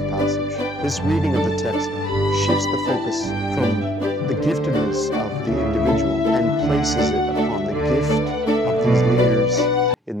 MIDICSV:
0, 0, Header, 1, 8, 480
1, 0, Start_track
1, 0, Tempo, 382653
1, 1207, Time_signature, 3, 2, 24, 8
1, 5028, Tempo, 374065
1, 7908, Tempo, 367197
1, 12728, End_track
2, 0, Start_track
2, 0, Title_t, "Violin section"
2, 0, Program_c, 0, 48
2, 0, Note_on_c, 0, 74, 73
2, 731, Note_off_c, 0, 74, 0
2, 734, Note_on_c, 0, 79, 69
2, 1191, Note_on_c, 0, 81, 79
2, 1203, Note_off_c, 0, 79, 0
2, 2597, Note_off_c, 0, 81, 0
2, 2624, Note_on_c, 0, 83, 90
2, 3590, Note_off_c, 0, 83, 0
2, 3604, Note_on_c, 0, 81, 79
2, 4064, Note_on_c, 0, 79, 75
2, 4066, Note_off_c, 0, 81, 0
2, 4771, Note_off_c, 0, 79, 0
2, 4772, Note_on_c, 0, 76, 65
2, 4871, Note_off_c, 0, 76, 0
2, 5020, Note_on_c, 0, 74, 64
2, 5466, Note_on_c, 0, 72, 79
2, 5480, Note_off_c, 0, 74, 0
2, 6439, Note_on_c, 0, 74, 70
2, 6450, Note_off_c, 0, 72, 0
2, 6904, Note_on_c, 0, 76, 82
2, 6920, Note_off_c, 0, 74, 0
2, 8355, Note_on_c, 0, 78, 89
2, 8360, Note_off_c, 0, 76, 0
2, 9332, Note_on_c, 0, 76, 78
2, 9342, Note_off_c, 0, 78, 0
2, 9805, Note_off_c, 0, 76, 0
2, 9825, Note_on_c, 0, 74, 82
2, 10539, Note_off_c, 0, 74, 0
2, 10554, Note_on_c, 0, 78, 82
2, 10788, Note_on_c, 0, 76, 80
2, 10799, Note_off_c, 0, 78, 0
2, 11237, Note_on_c, 0, 74, 91
2, 11244, Note_off_c, 0, 76, 0
2, 12207, Note_off_c, 0, 74, 0
2, 12211, Note_on_c, 0, 78, 92
2, 12687, Note_on_c, 0, 81, 110
2, 12695, Note_off_c, 0, 78, 0
2, 12728, Note_off_c, 0, 81, 0
2, 12728, End_track
3, 0, Start_track
3, 0, Title_t, "Violin section"
3, 0, Program_c, 1, 48
3, 241, Note_on_c, 1, 71, 43
3, 242, Note_on_c, 1, 74, 42
3, 341, Note_off_c, 1, 71, 0
3, 343, Note_off_c, 1, 74, 0
3, 733, Note_on_c, 1, 74, 42
3, 739, Note_on_c, 1, 71, 41
3, 833, Note_off_c, 1, 74, 0
3, 840, Note_off_c, 1, 71, 0
3, 1692, Note_on_c, 1, 69, 45
3, 1694, Note_on_c, 1, 74, 44
3, 1793, Note_off_c, 1, 69, 0
3, 1795, Note_off_c, 1, 74, 0
3, 2171, Note_on_c, 1, 69, 42
3, 2175, Note_on_c, 1, 74, 42
3, 2272, Note_off_c, 1, 69, 0
3, 2276, Note_off_c, 1, 74, 0
3, 3112, Note_on_c, 1, 67, 44
3, 3116, Note_on_c, 1, 74, 47
3, 3212, Note_off_c, 1, 67, 0
3, 3216, Note_off_c, 1, 74, 0
3, 3606, Note_on_c, 1, 67, 45
3, 3606, Note_on_c, 1, 74, 41
3, 3706, Note_off_c, 1, 74, 0
3, 3707, Note_off_c, 1, 67, 0
3, 4551, Note_on_c, 1, 67, 47
3, 4553, Note_on_c, 1, 74, 47
3, 4651, Note_off_c, 1, 67, 0
3, 4653, Note_off_c, 1, 74, 0
3, 5049, Note_on_c, 1, 74, 46
3, 5050, Note_on_c, 1, 67, 46
3, 5151, Note_off_c, 1, 74, 0
3, 5153, Note_off_c, 1, 67, 0
3, 5970, Note_on_c, 1, 74, 48
3, 5972, Note_on_c, 1, 66, 47
3, 6073, Note_off_c, 1, 74, 0
3, 6075, Note_off_c, 1, 66, 0
3, 6460, Note_on_c, 1, 74, 45
3, 6461, Note_on_c, 1, 66, 47
3, 6563, Note_off_c, 1, 74, 0
3, 6564, Note_off_c, 1, 66, 0
3, 7417, Note_on_c, 1, 69, 44
3, 7418, Note_off_c, 1, 69, 0
3, 7418, Note_on_c, 1, 69, 50
3, 7521, Note_off_c, 1, 69, 0
3, 7909, Note_on_c, 1, 69, 47
3, 7916, Note_off_c, 1, 69, 0
3, 7916, Note_on_c, 1, 69, 48
3, 8020, Note_off_c, 1, 69, 0
3, 8866, Note_on_c, 1, 74, 48
3, 8869, Note_on_c, 1, 69, 50
3, 8970, Note_off_c, 1, 74, 0
3, 8973, Note_off_c, 1, 69, 0
3, 9352, Note_on_c, 1, 69, 47
3, 9360, Note_on_c, 1, 74, 46
3, 9456, Note_off_c, 1, 69, 0
3, 9465, Note_off_c, 1, 74, 0
3, 10316, Note_on_c, 1, 74, 54
3, 10319, Note_on_c, 1, 69, 53
3, 10421, Note_off_c, 1, 74, 0
3, 10423, Note_off_c, 1, 69, 0
3, 10817, Note_on_c, 1, 69, 53
3, 10817, Note_on_c, 1, 74, 54
3, 10921, Note_off_c, 1, 69, 0
3, 10922, Note_off_c, 1, 74, 0
3, 11736, Note_on_c, 1, 71, 52
3, 11740, Note_on_c, 1, 74, 53
3, 11841, Note_off_c, 1, 71, 0
3, 11844, Note_off_c, 1, 74, 0
3, 12246, Note_on_c, 1, 71, 51
3, 12246, Note_on_c, 1, 74, 55
3, 12351, Note_off_c, 1, 71, 0
3, 12351, Note_off_c, 1, 74, 0
3, 12728, End_track
4, 0, Start_track
4, 0, Title_t, "French horn section"
4, 0, Program_c, 2, 60
4, 216, Note_on_c, 2, 67, 53
4, 694, Note_off_c, 2, 67, 0
4, 719, Note_on_c, 2, 71, 60
4, 1182, Note_on_c, 2, 69, 55
4, 1196, Note_off_c, 2, 71, 0
4, 1645, Note_off_c, 2, 69, 0
4, 1660, Note_on_c, 2, 69, 61
4, 2605, Note_off_c, 2, 69, 0
4, 2624, Note_on_c, 2, 67, 58
4, 3087, Note_on_c, 2, 62, 53
4, 3089, Note_off_c, 2, 67, 0
4, 3576, Note_off_c, 2, 62, 0
4, 3581, Note_on_c, 2, 64, 54
4, 4055, Note_off_c, 2, 64, 0
4, 4058, Note_on_c, 2, 62, 60
4, 5015, Note_on_c, 2, 71, 59
4, 5025, Note_off_c, 2, 62, 0
4, 5480, Note_on_c, 2, 69, 60
4, 5486, Note_off_c, 2, 71, 0
4, 5952, Note_off_c, 2, 69, 0
4, 5957, Note_on_c, 2, 67, 59
4, 6458, Note_off_c, 2, 67, 0
4, 6464, Note_on_c, 2, 66, 56
4, 6916, Note_on_c, 2, 64, 64
4, 6932, Note_off_c, 2, 66, 0
4, 8337, Note_off_c, 2, 64, 0
4, 8370, Note_on_c, 2, 62, 62
4, 8850, Note_off_c, 2, 62, 0
4, 8852, Note_on_c, 2, 66, 68
4, 9806, Note_off_c, 2, 66, 0
4, 9829, Note_on_c, 2, 69, 70
4, 10306, Note_off_c, 2, 69, 0
4, 10310, Note_on_c, 2, 71, 71
4, 10787, Note_on_c, 2, 69, 74
4, 10801, Note_off_c, 2, 71, 0
4, 11728, Note_off_c, 2, 69, 0
4, 11745, Note_on_c, 2, 71, 87
4, 12728, Note_off_c, 2, 71, 0
4, 12728, End_track
5, 0, Start_track
5, 0, Title_t, "Harp"
5, 0, Program_c, 3, 46
5, 0, Note_on_c, 3, 43, 44
5, 0, Note_on_c, 3, 59, 35
5, 0, Note_on_c, 3, 62, 37
5, 0, Note_on_c, 3, 71, 33
5, 0, Note_on_c, 3, 74, 38
5, 979, Note_on_c, 3, 42, 49
5, 1034, Note_on_c, 3, 57, 38
5, 1076, Note_off_c, 3, 62, 0
5, 1091, Note_on_c, 3, 62, 37
5, 1111, Note_off_c, 3, 43, 0
5, 1133, Note_off_c, 3, 74, 0
5, 1138, Note_off_c, 3, 59, 0
5, 1148, Note_on_c, 3, 74, 37
5, 1225, Note_off_c, 3, 71, 0
5, 2410, Note_on_c, 3, 43, 48
5, 2466, Note_on_c, 3, 55, 38
5, 2509, Note_off_c, 3, 62, 0
5, 2524, Note_on_c, 3, 62, 39
5, 2537, Note_off_c, 3, 42, 0
5, 2565, Note_off_c, 3, 57, 0
5, 2578, Note_on_c, 3, 71, 37
5, 5260, Note_on_c, 3, 50, 48
5, 5318, Note_on_c, 3, 54, 41
5, 5362, Note_off_c, 3, 62, 0
5, 5377, Note_on_c, 3, 62, 41
5, 5396, Note_off_c, 3, 43, 0
5, 5425, Note_off_c, 3, 55, 0
5, 5436, Note_on_c, 3, 69, 38
5, 5481, Note_off_c, 3, 74, 0
5, 5483, Note_off_c, 3, 71, 0
5, 6686, Note_on_c, 3, 49, 51
5, 6745, Note_on_c, 3, 57, 40
5, 6800, Note_on_c, 3, 64, 42
5, 6833, Note_off_c, 3, 50, 0
5, 6843, Note_off_c, 3, 69, 0
5, 6859, Note_on_c, 3, 69, 44
5, 6862, Note_off_c, 3, 54, 0
5, 6892, Note_off_c, 3, 62, 0
5, 8137, Note_on_c, 3, 50, 53
5, 8179, Note_off_c, 3, 57, 0
5, 8194, Note_on_c, 3, 57, 43
5, 8253, Note_on_c, 3, 62, 44
5, 8267, Note_off_c, 3, 49, 0
5, 8297, Note_off_c, 3, 69, 0
5, 8313, Note_on_c, 3, 69, 41
5, 8325, Note_off_c, 3, 64, 0
5, 11025, Note_on_c, 3, 47, 59
5, 11071, Note_off_c, 3, 62, 0
5, 11086, Note_on_c, 3, 62, 46
5, 11145, Note_on_c, 3, 66, 43
5, 11157, Note_off_c, 3, 50, 0
5, 11202, Note_on_c, 3, 71, 45
5, 12728, Note_off_c, 3, 47, 0
5, 12728, Note_off_c, 3, 57, 0
5, 12728, Note_off_c, 3, 62, 0
5, 12728, Note_off_c, 3, 66, 0
5, 12728, Note_off_c, 3, 69, 0
5, 12728, Note_off_c, 3, 71, 0
5, 12728, End_track
6, 0, Start_track
6, 0, Title_t, "Viola section"
6, 0, Program_c, 4, 48
6, 241, Note_on_c, 4, 59, 43
6, 246, Note_on_c, 4, 62, 45
6, 342, Note_off_c, 4, 59, 0
6, 346, Note_off_c, 4, 62, 0
6, 740, Note_on_c, 4, 59, 40
6, 741, Note_on_c, 4, 62, 40
6, 840, Note_off_c, 4, 59, 0
6, 841, Note_off_c, 4, 62, 0
6, 1676, Note_on_c, 4, 62, 44
6, 1683, Note_off_c, 4, 62, 0
6, 1683, Note_on_c, 4, 62, 45
6, 1783, Note_off_c, 4, 62, 0
6, 2176, Note_on_c, 4, 62, 42
6, 2177, Note_off_c, 4, 62, 0
6, 2177, Note_on_c, 4, 62, 46
6, 2277, Note_off_c, 4, 62, 0
6, 3115, Note_on_c, 4, 62, 49
6, 3117, Note_on_c, 4, 59, 48
6, 3215, Note_off_c, 4, 62, 0
6, 3217, Note_off_c, 4, 59, 0
6, 3592, Note_on_c, 4, 62, 43
6, 3596, Note_on_c, 4, 59, 43
6, 3693, Note_off_c, 4, 62, 0
6, 3697, Note_off_c, 4, 59, 0
6, 4536, Note_on_c, 4, 62, 50
6, 4537, Note_on_c, 4, 59, 49
6, 4637, Note_off_c, 4, 59, 0
6, 4637, Note_off_c, 4, 62, 0
6, 5026, Note_on_c, 4, 59, 45
6, 5027, Note_on_c, 4, 62, 42
6, 5128, Note_off_c, 4, 59, 0
6, 5129, Note_off_c, 4, 62, 0
6, 5968, Note_on_c, 4, 57, 49
6, 5970, Note_on_c, 4, 62, 45
6, 6070, Note_off_c, 4, 57, 0
6, 6072, Note_off_c, 4, 62, 0
6, 6459, Note_on_c, 4, 57, 47
6, 6460, Note_on_c, 4, 62, 45
6, 6562, Note_off_c, 4, 57, 0
6, 6563, Note_off_c, 4, 62, 0
6, 7411, Note_on_c, 4, 57, 48
6, 7413, Note_on_c, 4, 64, 46
6, 7514, Note_off_c, 4, 57, 0
6, 7516, Note_off_c, 4, 64, 0
6, 7909, Note_on_c, 4, 57, 50
6, 7909, Note_on_c, 4, 64, 43
6, 8014, Note_off_c, 4, 57, 0
6, 8014, Note_off_c, 4, 64, 0
6, 8848, Note_on_c, 4, 62, 51
6, 8855, Note_on_c, 4, 57, 50
6, 8952, Note_off_c, 4, 62, 0
6, 8960, Note_off_c, 4, 57, 0
6, 9353, Note_on_c, 4, 62, 49
6, 9359, Note_on_c, 4, 57, 51
6, 9458, Note_off_c, 4, 62, 0
6, 9464, Note_off_c, 4, 57, 0
6, 10312, Note_on_c, 4, 62, 53
6, 10314, Note_on_c, 4, 57, 51
6, 10416, Note_off_c, 4, 62, 0
6, 10419, Note_off_c, 4, 57, 0
6, 10799, Note_on_c, 4, 57, 50
6, 10804, Note_on_c, 4, 62, 48
6, 10904, Note_off_c, 4, 57, 0
6, 10908, Note_off_c, 4, 62, 0
6, 11734, Note_on_c, 4, 62, 53
6, 11734, Note_on_c, 4, 66, 55
6, 11838, Note_off_c, 4, 66, 0
6, 11839, Note_off_c, 4, 62, 0
6, 12243, Note_on_c, 4, 62, 52
6, 12244, Note_on_c, 4, 66, 50
6, 12348, Note_off_c, 4, 62, 0
6, 12348, Note_off_c, 4, 66, 0
6, 12728, End_track
7, 0, Start_track
7, 0, Title_t, "Cello section"
7, 0, Program_c, 5, 48
7, 0, Note_on_c, 5, 43, 54
7, 150, Note_off_c, 5, 43, 0
7, 1215, Note_on_c, 5, 42, 56
7, 1601, Note_off_c, 5, 42, 0
7, 2635, Note_on_c, 5, 43, 61
7, 3022, Note_off_c, 5, 43, 0
7, 4064, Note_on_c, 5, 43, 60
7, 4453, Note_off_c, 5, 43, 0
7, 5489, Note_on_c, 5, 50, 57
7, 5884, Note_off_c, 5, 50, 0
7, 6927, Note_on_c, 5, 49, 62
7, 7322, Note_off_c, 5, 49, 0
7, 8383, Note_on_c, 5, 50, 64
7, 8772, Note_off_c, 5, 50, 0
7, 9834, Note_on_c, 5, 50, 69
7, 10226, Note_off_c, 5, 50, 0
7, 11267, Note_on_c, 5, 47, 67
7, 11654, Note_off_c, 5, 47, 0
7, 12728, End_track
8, 0, Start_track
8, 0, Title_t, "Double bass section"
8, 0, Program_c, 6, 48
8, 0, Note_on_c, 6, 31, 58
8, 149, Note_off_c, 6, 31, 0
8, 1206, Note_on_c, 6, 30, 56
8, 1596, Note_off_c, 6, 30, 0
8, 2629, Note_on_c, 6, 31, 60
8, 3019, Note_off_c, 6, 31, 0
8, 4058, Note_on_c, 6, 31, 58
8, 4450, Note_off_c, 6, 31, 0
8, 5483, Note_on_c, 6, 38, 61
8, 5881, Note_off_c, 6, 38, 0
8, 6921, Note_on_c, 6, 37, 60
8, 7319, Note_off_c, 6, 37, 0
8, 8371, Note_on_c, 6, 38, 67
8, 8766, Note_off_c, 6, 38, 0
8, 9829, Note_on_c, 6, 38, 67
8, 10223, Note_off_c, 6, 38, 0
8, 11255, Note_on_c, 6, 35, 73
8, 11648, Note_off_c, 6, 35, 0
8, 12728, End_track
0, 0, End_of_file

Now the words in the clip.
passage. This reading of the text shifts the focus from the giftedness of the individual and places it upon the gift of these leaders in